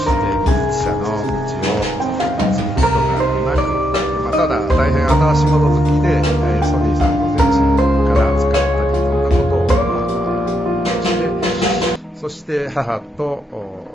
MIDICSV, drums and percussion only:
0, 0, Header, 1, 2, 480
1, 0, Start_track
1, 0, Tempo, 768246
1, 291, Time_signature, 6, 3, 24, 8
1, 7470, End_track
2, 0, Start_track
2, 0, Title_t, "Drums"
2, 48, Note_on_c, 9, 36, 73
2, 48, Note_on_c, 9, 42, 43
2, 110, Note_off_c, 9, 36, 0
2, 111, Note_off_c, 9, 42, 0
2, 287, Note_on_c, 9, 42, 78
2, 288, Note_on_c, 9, 36, 102
2, 350, Note_off_c, 9, 42, 0
2, 351, Note_off_c, 9, 36, 0
2, 527, Note_on_c, 9, 42, 37
2, 590, Note_off_c, 9, 42, 0
2, 770, Note_on_c, 9, 42, 32
2, 832, Note_off_c, 9, 42, 0
2, 1014, Note_on_c, 9, 38, 40
2, 1076, Note_off_c, 9, 38, 0
2, 1135, Note_on_c, 9, 38, 36
2, 1197, Note_off_c, 9, 38, 0
2, 1373, Note_on_c, 9, 47, 54
2, 1435, Note_off_c, 9, 47, 0
2, 1494, Note_on_c, 9, 45, 71
2, 1556, Note_off_c, 9, 45, 0
2, 1610, Note_on_c, 9, 43, 61
2, 1672, Note_off_c, 9, 43, 0
2, 1733, Note_on_c, 9, 36, 95
2, 1735, Note_on_c, 9, 49, 72
2, 1795, Note_off_c, 9, 36, 0
2, 1797, Note_off_c, 9, 49, 0
2, 1976, Note_on_c, 9, 42, 38
2, 2038, Note_off_c, 9, 42, 0
2, 2213, Note_on_c, 9, 36, 51
2, 2220, Note_on_c, 9, 42, 32
2, 2276, Note_off_c, 9, 36, 0
2, 2283, Note_off_c, 9, 42, 0
2, 2462, Note_on_c, 9, 37, 76
2, 2462, Note_on_c, 9, 42, 73
2, 2524, Note_off_c, 9, 42, 0
2, 2525, Note_off_c, 9, 37, 0
2, 2700, Note_on_c, 9, 42, 40
2, 2762, Note_off_c, 9, 42, 0
2, 2936, Note_on_c, 9, 36, 80
2, 2941, Note_on_c, 9, 42, 42
2, 2998, Note_off_c, 9, 36, 0
2, 3004, Note_off_c, 9, 42, 0
2, 3175, Note_on_c, 9, 36, 97
2, 3176, Note_on_c, 9, 42, 88
2, 3237, Note_off_c, 9, 36, 0
2, 3239, Note_off_c, 9, 42, 0
2, 3412, Note_on_c, 9, 42, 42
2, 3474, Note_off_c, 9, 42, 0
2, 3654, Note_on_c, 9, 42, 37
2, 3716, Note_off_c, 9, 42, 0
2, 3894, Note_on_c, 9, 37, 80
2, 3894, Note_on_c, 9, 42, 73
2, 3956, Note_off_c, 9, 42, 0
2, 3957, Note_off_c, 9, 37, 0
2, 4136, Note_on_c, 9, 42, 40
2, 4198, Note_off_c, 9, 42, 0
2, 4374, Note_on_c, 9, 36, 79
2, 4375, Note_on_c, 9, 42, 42
2, 4436, Note_off_c, 9, 36, 0
2, 4438, Note_off_c, 9, 42, 0
2, 4609, Note_on_c, 9, 42, 90
2, 4612, Note_on_c, 9, 36, 103
2, 4671, Note_off_c, 9, 42, 0
2, 4675, Note_off_c, 9, 36, 0
2, 4855, Note_on_c, 9, 42, 39
2, 4917, Note_off_c, 9, 42, 0
2, 5092, Note_on_c, 9, 36, 63
2, 5095, Note_on_c, 9, 42, 38
2, 5155, Note_off_c, 9, 36, 0
2, 5157, Note_off_c, 9, 42, 0
2, 5335, Note_on_c, 9, 42, 85
2, 5336, Note_on_c, 9, 37, 88
2, 5398, Note_off_c, 9, 42, 0
2, 5399, Note_off_c, 9, 37, 0
2, 5584, Note_on_c, 9, 42, 41
2, 5647, Note_off_c, 9, 42, 0
2, 5815, Note_on_c, 9, 36, 79
2, 5817, Note_on_c, 9, 42, 50
2, 5878, Note_off_c, 9, 36, 0
2, 5880, Note_off_c, 9, 42, 0
2, 6050, Note_on_c, 9, 42, 96
2, 6053, Note_on_c, 9, 36, 107
2, 6113, Note_off_c, 9, 42, 0
2, 6115, Note_off_c, 9, 36, 0
2, 6298, Note_on_c, 9, 42, 45
2, 6360, Note_off_c, 9, 42, 0
2, 6542, Note_on_c, 9, 42, 37
2, 6604, Note_off_c, 9, 42, 0
2, 6778, Note_on_c, 9, 38, 43
2, 6841, Note_off_c, 9, 38, 0
2, 6899, Note_on_c, 9, 38, 47
2, 6962, Note_off_c, 9, 38, 0
2, 7137, Note_on_c, 9, 38, 59
2, 7200, Note_off_c, 9, 38, 0
2, 7257, Note_on_c, 9, 38, 85
2, 7319, Note_off_c, 9, 38, 0
2, 7380, Note_on_c, 9, 38, 79
2, 7442, Note_off_c, 9, 38, 0
2, 7470, End_track
0, 0, End_of_file